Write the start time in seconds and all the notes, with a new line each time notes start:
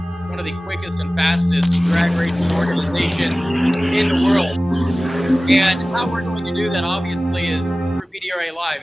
Already playing: F2 F3 G#4
0.33 F2 F3 C4
2.16 F4
3.26 C5
3.89 G#4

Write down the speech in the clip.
one of the quickest and fastest drag racing organizations in the world. And how we're going to do that, obviously, is through PDRA Live.